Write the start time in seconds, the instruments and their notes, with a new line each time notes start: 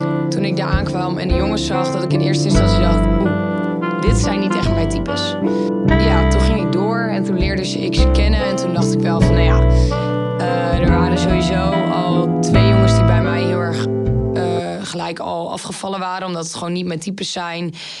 Already playing: tine electric piano D3 F3 D4 E4 C5, brass ensemble D3 F3 C4 E4, tenor saxophone D4
0.72 upright bass E2
1.30 upright bass D2, tenor saxophone C4
1.72 tenor saxophone C4
2.10 tine electric piano D3 D4 E4
2.14 tine electric piano F4 D5
2.49 tine electric piano F3 G3 D4 E4
2.54 upright bass G1, brass ensemble G3 B3, tenor saxophone E4, tine electric piano A4 B4
3.25 tenor saxophone D4
3.82 tenor saxophone F4
4.06 upright bass A1
4.23 tenor saxophone D4
4.50 tenor saxophone F4
4.63 upright bass G1, tenor saxophone E4
5.08 tenor saxophone D4
5.41 tine electric piano G3 D4 E4 F4
5.46 tine electric piano A4 B4
5.84 upright bass C2, tine electric piano C3 G3 D4 E4
5.89 brass ensemble C3 A3 D4 E4, tenor saxophone E4, tine electric piano G#4
5.96 tine electric piano A4
6.58 tenor saxophone D4
7.40 upright bass D2
7.97 upright bass C2, tenor saxophone C4
8.39 tenor saxophone C4
8.77 tine electric piano C3 G3 D4 E4
8.82 tine electric piano A4
9.18 upright bass B1, tine electric piano B2 F#3 C#5, brass ensemble D3 B4
9.22 tine electric piano D4 G#4, tenor saxophone E4
9.30 tine electric piano A4
9.91 tenor saxophone D4
10.47 tenor saxophone C4
10.73 upright bass C#2
10.83 tine electric piano E3 F3 B3 D4, brass ensemble D4 E4 G#4 F5
10.87 upright bass E2, tenor saxophone B3, tine electric piano G#4
11.15 tenor saxophone D4
11.29 upright bass D2, tenor saxophone E4
11.71 tenor saxophone E4
12.10 tine electric piano E3 B3 D4
12.15 tine electric piano F4 G#4
12.51 upright bass A1, tine electric piano A2 A3 C4 G4, brass ensemble A3 C4 G4
12.55 tenor saxophone E4, tine electric piano B4
13.24 tenor saxophone D4
14.06 upright bass B1